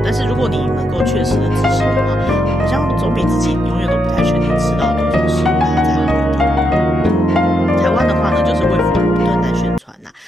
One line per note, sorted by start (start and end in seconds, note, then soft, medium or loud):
0.00 0.35 G#1 medium
0.00 1.29 B2 medium
0.00 2.23 D#3 medium
0.00 1.29 F#3 medium
0.00 1.29 G#3 medium
0.00 0.32 B3 soft
0.00 0.32 F#4 medium
0.00 1.29 F#4 medium
0.00 0.64 G#4 medium
0.00 0.31 A#4 soft
0.00 1.33 B4 medium
0.00 2.24 D#5 medium
0.00 1.29 F#5 medium
0.00 2.24 G#5 medium
0.35 0.95 F#1 medium
0.98 1.28 F#1 medium
0.98 1.29 B2 soft
0.98 1.28 A#3 soft
0.98 1.29 F#4 soft
0.98 1.65 C5 medium
1.31 2.23 G#1 medium
1.31 2.26 F3 medium
1.31 2.26 G#3 medium
1.31 1.74 G#3 soft
1.31 3.21 C4 medium
1.31 1.74 C4 soft
1.31 1.75 D#4 medium
1.31 2.25 F4 medium
1.31 5.10 F5 medium
1.31 3.21 C6 medium
1.64 1.78 F5 medium
1.80 1.94 D#5 medium
1.97 2.29 C5 medium
2.26 2.87 F1 medium
2.26 3.21 D#3 medium
2.26 5.11 F3 medium
2.26 3.19 G3 medium
2.26 3.22 A3 medium
2.26 3.19 A3 soft
2.26 4.16 D#4 medium
2.26 3.19 D#4 medium
2.26 3.21 F4 medium
2.26 2.61 D5 medium
2.26 3.21 A5 medium
2.60 3.51 D#5 medium
2.90 3.20 A1 medium
3.22 4.14 A#1 medium
3.22 3.65 F3 soft
3.22 3.65 A#3 soft
3.22 7.01 A#3 medium
3.22 4.17 D#4 medium
3.22 3.65 D#4 medium
3.22 7.01 A#5 medium
3.22 4.17 D#6 medium
3.88 4.17 C#5 medium
4.17 4.78 A#1 medium
4.17 5.10 D3 medium
4.17 5.13 D3 medium
4.17 5.09 F3 soft
4.17 5.09 A#3 soft
4.17 5.13 A#4 medium
4.17 4.51 D5 medium
4.17 5.13 D6 medium
4.50 4.79 D#5 medium
4.82 5.11 D2 medium
4.82 4.96 F5 medium
4.97 5.14 D5 medium
5.13 6.05 D#2 medium
5.13 7.03 C#3 medium
5.13 8.92 D#3 medium
5.13 6.05 F3 medium
5.13 6.05 F#3 soft
5.13 6.05 C#4 soft
5.13 7.03 C#4 medium
5.13 8.91 D#4 medium
5.13 7.03 D#4 medium
5.13 5.43 D#5 medium
5.13 7.03 D#5 medium
5.13 7.02 C#6 medium
5.46 5.62 F#5 medium
5.61 5.76 G#5 medium
5.77 6.10 F#5 medium
6.08 6.69 C#2 medium
6.08 6.41 D#5 medium
6.40 6.57 F5 medium
6.57 6.72 F#5 medium
6.72 7.02 D#2 medium
6.72 7.01 F#3 soft
6.72 7.01 C#4 soft
6.72 7.01 F4 soft
6.72 7.38 D#5 medium
7.04 7.96 F2 medium
7.04 9.78 F3 medium
7.04 8.91 G3 medium
7.04 8.93 A3 medium
7.04 8.91 A3 soft
7.04 8.93 C4 medium
7.04 8.92 D#4 medium
7.04 9.78 F4 medium
7.04 9.78 F5 medium
7.04 8.93 A5 medium
7.04 8.93 C6 medium
7.36 7.69 F5 medium
7.68 7.83 D5 medium
7.84 8.00 C5 medium
8.00 8.60 D#2 medium
8.00 8.33 D#5 medium
8.32 8.64 D5 medium
8.63 8.93 A1 medium
8.63 8.80 C5 medium
8.79 9.78 A#4 medium
8.94 9.78 A#1 loud
8.94 9.78 D3 medium
8.94 9.78 G#3 medium
8.94 9.78 A#3 medium
8.94 9.78 D4 soft
8.94 9.78 F4 medium
8.94 9.78 D5 medium
8.94 9.78 G#5 medium
8.94 9.78 A#5 medium